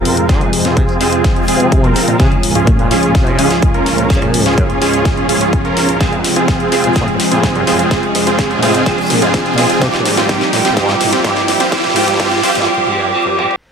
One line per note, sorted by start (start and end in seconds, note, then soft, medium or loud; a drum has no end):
0.00 2.16 F2 medium
0.00 2.16 C3 medium
0.00 0.26 F3 medium
0.00 0.26 G#3 medium
0.00 2.16 G#3 medium
0.00 0.26 C4 medium
0.00 0.27 C4 medium
0.00 0.26 F4 medium
0.00 0.27 G#4 medium
0.00 0.26 A#4 medium
0.00 riser medium
0.05 open hi-hat loud
0.17 closed hi-hat soft
0.28 0.97 F3 medium
0.28 0.98 G#3 medium
0.28 0.42 C4 medium
0.28 0.98 C4 medium
0.28 0.42 F4 medium
0.28 0.42 G#4 loud
0.28 0.98 G#4 medium
0.28 kick loud
0.28 snare medium
0.28 closed hi-hat medium
0.41 closed hi-hat soft
0.53 open hi-hat loud
0.65 0.98 C4 medium
0.65 0.98 F4 medium
0.65 0.98 G#4 medium
0.65 snare soft
0.65 closed hi-hat soft
0.77 kick loud
0.77 closed hi-hat soft
0.89 closed hi-hat soft
1.00 1.45 F3 medium
1.00 1.45 G#3 medium
1.00 1.45 C4 loud
1.00 1.45 C4 medium
1.00 1.45 F4 medium
1.00 1.45 G#4 loud
1.00 1.46 G#4 medium
1.00 snare medium
1.00 open hi-hat loud
1.13 closed hi-hat soft
1.24 kick loud
1.24 snare medium
1.24 closed hi-hat medium
1.36 closed hi-hat soft
1.47 2.16 F3 medium
1.47 2.17 G#3 medium
1.47 1.81 C4 medium
1.47 2.17 C4 medium
1.47 1.81 F4 medium
1.47 1.81 G#4 medium
1.47 2.17 G#4 medium
1.47 open hi-hat loud
1.60 closed hi-hat medium
1.72 kick loud
1.72 closed hi-hat medium
1.84 2.17 C4 medium
1.84 2.17 F4 medium
1.84 2.17 A#4 medium
1.84 closed hi-hat soft
1.96 snare medium
1.96 open hi-hat loud
2.08 closed hi-hat medium
2.18 5.97 C#2 medium
2.18 5.97 G#2 medium
2.18 2.88 F3 medium
2.18 5.97 F3 medium
2.18 2.88 G#3 medium
2.18 2.32 C#4 medium
2.18 2.88 C#4 medium
2.18 2.32 F4 medium
2.18 2.32 G#4 loud
2.18 2.89 G#4 medium
2.18 kick loud
2.18 snare medium
2.18 closed hi-hat soft
2.32 closed hi-hat soft
2.43 open hi-hat loud
2.55 2.88 C#4 medium
2.55 2.88 F4 medium
2.55 2.88 G#4 medium
2.55 closed hi-hat soft
2.67 kick loud
2.67 closed hi-hat soft
2.79 closed hi-hat soft
2.90 3.36 F3 medium
2.90 3.36 G#3 medium
2.90 3.36 C#4 loud
2.90 3.36 C#4 medium
2.90 3.36 F4 medium
2.90 3.36 G#4 loud
2.90 3.36 G#4 medium
2.90 snare medium
2.90 open hi-hat loud
3.03 closed hi-hat soft
3.15 kick loud
3.15 snare medium
3.15 closed hi-hat soft
3.27 closed hi-hat soft
3.38 4.07 F3 medium
3.38 4.07 G#3 medium
3.38 3.72 C#4 medium
3.38 4.08 C#4 medium
3.38 3.72 F4 medium
3.38 3.72 G#4 medium
3.38 4.08 G#4 medium
3.38 open hi-hat loud
3.51 snare medium
3.51 closed hi-hat soft
3.62 kick loud
3.62 closed hi-hat medium
3.74 4.07 C#4 medium
3.74 4.07 F4 medium
3.74 4.07 A#4 medium
3.74 closed hi-hat soft
3.86 snare medium
3.86 open hi-hat loud
3.98 closed hi-hat soft
4.09 4.78 F3 medium
4.09 4.78 G#3 medium
4.09 4.23 C#4 medium
4.09 4.79 C#4 medium
4.09 4.23 F4 medium
4.09 4.23 G#4 loud
4.09 4.79 G#4 medium
4.09 kick loud
4.09 snare medium
4.09 closed hi-hat soft
4.22 closed hi-hat soft
4.34 open hi-hat loud
4.46 4.79 C#4 medium
4.46 4.79 F4 medium
4.46 4.79 G#4 medium
4.46 snare medium
4.46 closed hi-hat soft
4.58 kick loud
4.58 closed hi-hat soft
4.70 closed hi-hat soft
4.81 5.26 F3 medium
4.81 5.26 G#3 medium
4.81 5.26 C#4 medium
4.81 5.26 F4 medium
4.81 5.26 G#4 loud
4.81 5.27 G#4 medium
4.81 snare medium
4.81 open hi-hat loud
4.94 closed hi-hat soft
5.05 kick loud
5.05 snare medium
5.05 closed hi-hat medium
5.17 closed hi-hat soft
5.28 5.97 F3 medium
5.28 5.98 G#3 medium
5.28 5.62 C#4 medium
5.28 5.98 C#4 medium
5.28 5.62 F4 medium
5.28 5.62 G#4 medium
5.28 5.98 G#4 medium
5.28 open hi-hat loud
5.41 closed hi-hat soft
5.53 kick loud
5.53 closed hi-hat soft
5.65 5.98 C#4 medium
5.65 5.98 F4 medium
5.65 5.98 A#4 medium
5.65 closed hi-hat soft
5.77 snare medium
5.77 open hi-hat loud
5.89 closed hi-hat soft
5.99 9.78 F2 medium
5.99 9.78 C3 medium
5.99 6.69 F3 medium
5.99 6.69 G#3 medium
5.99 9.78 G#3 medium
5.99 6.13 C4 medium
5.99 6.69 C4 medium
5.99 6.13 F4 medium
5.99 6.13 G#4 loud
5.99 6.70 G#4 medium
5.99 kick loud
5.99 snare medium
5.99 closed hi-hat soft
6.13 closed hi-hat soft
6.24 snare medium
6.24 open hi-hat loud
6.36 6.69 C4 medium
6.36 6.69 F4 medium
6.36 6.69 G#4 medium
6.36 closed hi-hat soft
6.48 kick loud
6.48 snare medium
6.48 closed hi-hat soft
6.60 closed hi-hat soft
6.71 6.93 F3 medium
6.71 6.94 G#3 medium
6.71 6.94 C4 medium
6.71 6.94 F4 medium
6.71 6.94 G#4 loud
6.71 6.94 G#4 medium
6.71 snare medium
6.71 open hi-hat loud
6.84 closed hi-hat soft
6.95 7.64 F3 medium
6.95 7.64 G#3 medium
6.95 7.08 C4 medium
6.95 7.65 C4 medium
6.95 7.08 F4 medium
6.95 7.08 G#4 loud
6.95 7.65 G#4 medium
6.95 kick loud
6.95 snare medium
6.95 closed hi-hat soft
7.08 closed hi-hat soft
7.20 snare medium
7.20 open hi-hat loud
7.31 7.64 C4 medium
7.31 7.64 F4 medium
7.31 7.64 G#4 medium
7.31 closed hi-hat medium
7.43 kick loud
7.43 snare medium
7.43 closed hi-hat medium
7.55 closed hi-hat soft
7.66 7.89 F3 medium
7.66 7.89 G#3 medium
7.66 7.89 C4 medium
7.66 7.89 F4 medium
7.66 7.89 G#4 loud
7.66 7.89 G#4 medium
7.66 snare medium
7.66 open hi-hat loud
7.79 closed hi-hat soft
7.90 8.59 F3 medium
7.90 8.59 G#3 medium
7.90 8.03 C4 medium
7.90 8.60 C4 medium
7.90 8.03 F4 medium
7.90 8.03 G#4 loud
7.90 8.60 G#4 medium
7.90 kick loud
7.90 snare medium
7.90 closed hi-hat medium
8.03 closed hi-hat soft
8.15 snare medium
8.15 open hi-hat loud
8.27 8.60 C4 medium
8.27 8.60 F4 medium
8.27 8.60 G#4 medium
8.27 closed hi-hat soft
8.39 kick loud
8.39 snare medium
8.39 closed hi-hat medium
8.51 closed hi-hat soft
8.62 8.84 F3 medium
8.62 8.84 G#3 medium
8.62 8.84 C4 loud
8.62 8.85 C4 medium
8.62 8.84 F4 medium
8.62 8.84 G#4 loud
8.62 8.85 G#4 medium
8.62 snare medium
8.62 open hi-hat loud
8.74 closed hi-hat soft
8.85 9.54 F3 medium
8.85 9.55 G#3 medium
8.85 8.99 C4 loud
8.85 9.55 C4 medium
8.85 8.99 F4 medium
8.85 8.99 G#4 loud
8.85 9.55 G#4 loud
8.85 kick loud
8.85 snare medium
8.85 closed hi-hat medium
8.98 closed hi-hat soft
9.10 snare medium
9.10 open hi-hat loud
9.22 9.55 C4 medium
9.22 9.55 F4 medium
9.22 9.55 G#4 medium
9.22 closed hi-hat medium
9.34 kick loud
9.34 snare medium
9.34 closed hi-hat medium
9.46 closed hi-hat soft
9.57 9.79 F3 medium
9.57 9.80 G#3 medium
9.57 9.80 C4 medium
9.57 9.80 F4 medium
9.57 9.80 G#4 loud
9.57 9.80 G#4 medium
9.57 snare medium
9.57 open hi-hat loud
9.70 closed hi-hat medium
9.80 12.64 D#2 medium
9.80 12.64 A#2 medium
9.80 10.27 F3 medium
9.80 10.27 G3 medium
9.80 12.64 G3 medium
9.80 9.94 C4 medium
9.80 10.27 C4 medium
9.80 9.94 F4 medium
9.80 9.94 G4 loud
9.80 10.28 G4 loud
9.80 kick loud
9.80 snare medium
9.80 closed hi-hat medium
9.94 snare medium
9.94 closed hi-hat soft
10.05 snare loud
10.05 open hi-hat loud
10.17 10.27 C4 medium
10.17 10.27 F4 medium
10.17 10.27 G4 medium
10.17 snare medium
10.17 closed hi-hat medium
10.28 10.74 F3 medium
10.28 10.75 G3 medium
10.28 10.42 C4 loud
10.28 10.75 C4 medium
10.28 10.42 F4 medium
10.28 10.42 G4 loud
10.28 10.75 G4 loud
10.28 kick loud
10.28 snare medium
10.28 closed hi-hat medium
10.41 snare medium
10.41 closed hi-hat soft
10.53 snare medium
10.53 open hi-hat loud
10.65 10.75 C4 medium
10.65 10.75 F4 medium
10.65 10.75 G4 medium
10.65 snare medium
10.65 closed hi-hat medium
10.76 11.22 F3 medium
10.76 11.22 G3 medium
10.76 10.89 C4 loud
10.76 11.23 C4 medium
10.76 10.89 F4 medium
10.76 10.89 G4 loud
10.76 11.23 G4 loud
10.76 kick loud
10.76 snare loud
10.76 closed hi-hat medium
10.89 snare medium
10.89 closed hi-hat soft
11.01 snare loud
11.01 open hi-hat loud
11.13 11.23 C4 medium
11.13 11.23 F4 medium
11.13 11.23 G4 medium
11.13 snare medium
11.13 closed hi-hat medium
11.23 11.70 F3 loud
11.23 11.70 G3 medium
11.23 11.37 C4 medium
11.23 11.70 C4 medium
11.23 11.37 F4 medium
11.23 11.37 G4 loud
11.23 11.71 G4 loud
11.23 kick loud
11.23 snare loud
11.23 closed hi-hat medium
11.36 snare medium
11.36 closed hi-hat soft
11.48 snare loud
11.48 open hi-hat loud
11.60 11.70 C4 medium
11.60 11.70 F4 medium
11.60 11.70 G4 medium
11.60 snare medium
11.60 closed hi-hat medium
11.71 11.93 F3 loud
11.71 11.94 G3 medium
11.71 11.85 C4 medium
11.71 11.94 C4 medium
11.71 11.85 F4 medium
11.71 11.85 G4 loud
11.71 11.95 G4 loud
11.71 kick loud
11.71 snare loud
11.71 closed hi-hat medium
11.78 snare medium
11.84 snare medium
11.84 closed hi-hat soft
11.90 snare medium
11.95 12.17 F3 loud
11.95 12.18 G3 medium
11.95 12.08 C4 loud
11.95 12.18 C4 medium
11.95 12.08 F4 medium
11.95 12.08 G4 loud
11.95 12.18 G4 loud
11.95 snare loud
11.95 open hi-hat loud
12.02 snare medium
12.08 snare medium
12.08 closed hi-hat medium
12.14 snare medium
12.18 12.41 F3 loud
12.18 12.41 G3 medium
12.18 12.32 C4 loud
12.18 12.42 C4 medium
12.18 12.32 F4 loud
12.18 12.32 G4 loud
12.18 12.42 G4 loud
12.18 kick loud
12.18 snare loud
12.18 closed hi-hat medium
12.26 snare medium
12.32 snare medium
12.32 closed hi-hat soft
12.37 snare medium
12.42 12.65 F3 medium
12.42 12.65 G3 medium
12.42 12.56 C4 loud
12.42 12.66 C4 medium
12.42 12.56 F4 medium
12.42 12.56 G4 loud
12.42 12.66 G4 loud
12.42 snare loud
12.42 open hi-hat loud
12.49 snare medium
12.55 snare medium
12.55 closed hi-hat medium
12.61 snare medium
12.66 12.88 F3 loud
12.66 12.89 G3 medium
12.66 12.89 C4 medium
12.66 12.90 G4 loud
12.90 13.12 F3 medium
12.90 13.13 G3 medium
12.90 13.13 C4 medium
12.90 13.13 G4 loud
13.14 13.36 F3 loud
13.14 13.37 G3 medium
13.14 13.37 C4 medium
13.14 13.37 G4 loud
13.27 high tom medium
13.37 13.56 F3 loud
13.37 13.56 G3 medium
13.37 13.56 C4 medium
13.37 13.56 G4 loud
13.37 mid tom medium
13.51 mid tom medium